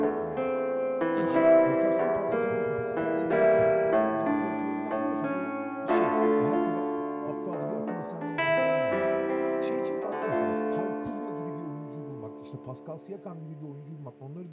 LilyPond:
\new Staff \with { instrumentName = "Steel-string acoustic guitar" } { \time 6/8 \key d \minor \tempo 4. = 61 << { r8 c'4. <g c' e'>4~ | <g c' e'>8 bes4. <g bes e'>4 | r8 d'4 r8 cis'4 | <d a f'>8 f'8 f'2 |
r8 d'16 e'16 c'8 g8 c'4 | <d a f'>2.~ | <d a f'>2. | } \\ { e,4. e4. | e,4. e4. | a,4. a,4. | d,2~ d,8 d,8 |
e,4. e4. | d,2.~ | d,2. | } >> }